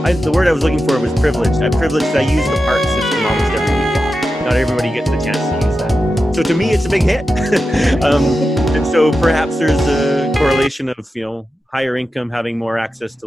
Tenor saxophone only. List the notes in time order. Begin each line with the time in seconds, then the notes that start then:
2.02 D#4
2.38 C5
2.47 C#5
3.02 B4
3.13 G#4
3.49 G4
3.57 G#4
4.14 F#4
4.25 D#4
10.36 G#4